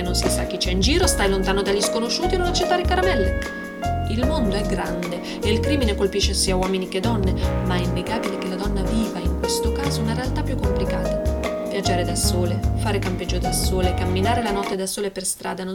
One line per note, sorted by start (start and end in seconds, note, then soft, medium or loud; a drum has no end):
0.00 1.05 G#3 medium
0.00 1.05 B3 medium
0.00 1.05 D#4 medium
0.00 1.05 F#4 medium
0.00 0.25 G#4 medium
0.00 1.05 A#4 medium
0.00 0.26 F5 loud
0.05 0.22 A#1 medium
0.05 shaker soft
0.22 0.44 B1 medium
0.22 0.82 D#5 medium
0.22 finger snap medium
0.22 snare loud
0.22 closed hi-hat medium
0.22 shaker medium
0.27 clap medium
0.44 shaker soft
0.63 0.83 A#1 medium
0.63 closed hi-hat medium
0.63 shaker soft
0.83 1.00 G#1 medium
0.83 kick medium
0.83 shaker soft
1.02 1.57 F#1 loud
1.02 1.49 F#3 medium
1.02 1.49 A#3 medium
1.02 1.49 C#4 medium
1.02 1.50 D#4 medium
1.02 1.50 G#4 medium
1.02 1.79 C#5 medium
1.02 kick loud
1.02 closed hi-hat medium
1.02 shaker medium
1.25 cross-stick soft
1.25 shaker soft
1.42 closed hi-hat medium
1.42 shaker soft
1.64 1.74 F1 soft
1.64 2.23 F#3 medium
1.64 2.23 A#3 medium
1.64 2.24 C#4 medium
1.64 2.24 D#4 medium
1.64 2.25 A#4 medium
1.64 closed hi-hat medium
1.64 shaker soft
1.83 2.24 D#5 medium
1.83 finger snap medium
1.83 cross-stick loud
1.83 closed hi-hat medium
1.83 shaker medium
2.05 shaker soft
2.21 2.58 F1 medium
2.21 2.58 F#5 medium
2.21 closed hi-hat medium
2.21 shaker soft
2.44 3.65 F#3 medium
2.44 2.51 A3 soft
2.44 3.66 C#4 medium
2.44 3.67 D#4 medium
2.44 closed hi-hat soft
2.44 shaker soft
2.48 3.69 A#3 medium
2.48 3.67 G#4 medium
2.57 2.63 F5 medium
2.57 shaker medium
2.63 3.00 D#5 medium
2.63 closed hi-hat medium
2.85 kick medium
2.85 shaker soft
3.02 3.38 F#1 medium
3.02 3.85 C#5 loud
3.02 closed hi-hat medium
3.02 shaker soft
3.24 kick medium
3.24 shaker soft
3.42 finger snap medium
3.42 cross-stick medium
3.42 closed hi-hat medium
3.42 shaker medium
3.64 shaker soft
3.82 4.18 F1 medium
3.82 4.24 F5 medium
3.82 closed hi-hat medium
3.82 shaker soft
4.04 shaker soft
4.22 4.77 F#1 loud
4.22 4.68 F#3 medium
4.22 4.69 A#3 medium
4.22 4.69 C#4 medium
4.22 4.70 D#4 medium
4.22 4.70 F4 medium
4.22 5.39 D#5 medium
4.22 kick loud
4.22 closed hi-hat medium
4.22 shaker medium
4.44 shaker soft
4.49 cross-stick soft
4.62 closed hi-hat medium
4.62 shaker soft
4.84 4.94 F1 soft
4.84 6.05 F#3 medium
4.84 6.06 A#3 medium
4.84 6.06 C#4 medium
4.84 6.06 D#4 medium
4.84 6.07 A#4 medium
4.84 closed hi-hat medium
4.84 shaker soft
5.03 finger snap medium
5.03 cross-stick loud
5.03 closed hi-hat medium
5.03 shaker medium
5.25 shaker soft
5.42 5.78 F1 medium
5.42 5.66 A#4 medium
5.42 closed hi-hat medium
5.42 shaker soft
5.64 6.99 C#5 medium
5.64 shaker soft
5.82 kick medium
5.82 closed hi-hat medium
5.82 shaker medium
6.05 shaker soft
6.22 6.33 F#1 soft
6.22 kick medium
6.22 closed hi-hat medium
6.22 shaker soft
6.45 6.62 F#1 medium
6.45 shaker soft
6.63 finger snap medium
6.63 cross-stick medium
6.63 closed hi-hat medium
6.63 shaker medium
6.85 shaker soft
7.01 7.38 A#1 medium
7.01 7.33 F#3 medium
7.01 7.34 A#3 medium
7.01 7.34 C#4 medium
7.01 7.35 D#4 medium
7.01 7.35 G#4 medium
7.01 closed hi-hat medium
7.01 shaker soft
7.24 kick medium
7.24 shaker soft
7.41 7.97 B1 loud
7.41 7.88 F#3 loud
7.41 7.88 B3 medium
7.41 7.89 C#4 medium
7.41 7.89 D#4 medium
7.41 7.90 G#4 loud
7.41 kick loud
7.41 closed hi-hat medium
7.41 shaker medium
7.66 shaker soft
7.83 closed hi-hat medium
7.83 shaker soft
8.04 8.14 G#1 soft
8.04 8.63 F#3 medium
8.04 8.63 B3 medium
8.04 8.64 C#4 medium
8.04 8.12 D4 medium
8.04 8.65 G#4 medium
8.04 shaker soft
8.13 8.67 D#4 medium
8.24 finger snap medium
8.24 cross-stick loud
8.24 closed hi-hat medium
8.24 shaker medium
8.46 shaker soft
8.63 8.98 G#1 medium
8.63 closed hi-hat medium
8.63 shaker soft
8.84 9.83 F#3 medium
8.84 9.83 B3 medium
8.84 9.82 C#4 medium
8.84 9.83 D#4 medium
8.84 9.84 G#4 medium
8.84 cross-stick soft
8.84 closed hi-hat soft
8.84 shaker soft
9.03 closed hi-hat medium
9.03 shaker medium
9.25 kick medium
9.25 shaker soft
9.43 10.19 A#4 loud
9.43 closed hi-hat medium
9.43 shaker soft
9.65 kick medium
9.65 shaker soft
9.82 10.19 D#2 medium
9.82 10.48 G3 medium
9.82 10.49 A#3 medium
9.82 10.49 C#4 medium
9.82 10.50 D#4 medium
9.82 10.50 A#4 medium
9.82 finger snap medium
9.82 closed hi-hat medium
9.82 shaker medium
9.87 cross-stick loud
10.04 shaker soft
10.23 10.59 G1 loud
10.23 closed hi-hat medium
10.23 shaker soft
10.46 shaker soft
10.62 11.17 G#1 loud
10.62 11.08 F#3 medium
10.62 11.09 A#3 medium
10.62 11.09 B3 medium
10.62 11.10 D#4 medium
10.62 11.10 G#4 loud
10.62 10.87 B4 medium
10.62 kick loud
10.62 closed hi-hat medium
10.62 shaker medium
10.85 11.04 C#5 medium
10.85 shaker soft
10.90 cross-stick soft
11.03 11.43 D#5 medium
11.03 closed hi-hat medium
11.03 shaker soft
11.24 11.33 G#1 soft
11.24 12.45 F#3 medium
11.24 12.46 A#3 medium
11.24 12.46 B3 medium
11.24 12.46 D#4 medium
11.24 12.47 G#4 medium
11.24 kick medium
11.24 closed hi-hat medium
11.24 shaker soft
11.44 11.81 D#5 medium
11.44 finger snap medium
11.44 cross-stick loud
11.44 closed hi-hat medium
11.44 shaker medium
11.66 shaker soft
11.83 12.19 G#1 medium
11.83 13.49 F5 medium
11.83 closed hi-hat medium
11.83 shaker soft
12.05 shaker soft
12.09 cross-stick soft
12.22 12.58 G#2 loud
12.22 kick medium
12.22 shaker medium
12.27 closed hi-hat medium
12.45 shaker soft
12.62 13.17 G#1 medium
12.62 kick medium
12.62 closed hi-hat medium
12.62 shaker soft
12.85 shaker soft
13.03 finger snap medium
13.03 closed hi-hat medium
13.03 shaker medium
13.07 cross-stick medium
13.23 shaker soft
13.28 13.42 A#1 medium
13.42 13.79 F1 medium
13.42 13.74 F#3 medium
13.42 13.75 A#3 medium
13.42 13.75 B3 medium
13.42 13.76 D#4 medium
13.42 13.76 G#4 medium
13.42 13.83 F#5 medium
13.42 closed hi-hat medium
13.42 shaker soft
13.64 kick medium
13.64 shaker soft
13.83 14.37 F#1 loud
13.83 14.29 F#3 medium
13.83 14.74 F#3 medium
13.83 14.29 A#3 medium
13.83 14.30 C#4 medium
13.83 14.74 D#4 medium
13.83 14.30 D#4 medium
13.83 14.74 G#4 medium
13.83 14.31 G#4 medium
13.83 14.74 A#4 medium
13.83 14.25 F#5 medium
13.83 kick loud
13.83 closed hi-hat medium
13.83 shaker medium
14.05 shaker soft
14.10 cross-stick soft
14.23 14.74 F5 medium
14.23 closed hi-hat medium
14.23 shaker soft
14.45 14.55 F1 soft
14.45 14.74 F#3 medium
14.45 14.74 A#3 medium
14.45 14.74 C#4 medium
14.45 14.74 D#4 medium
14.45 14.53 G#4 medium
14.45 closed hi-hat medium
14.45 shaker soft
14.55 14.74 A#4 medium
14.63 finger snap medium
14.63 cross-stick loud
14.63 closed hi-hat medium
14.63 shaker medium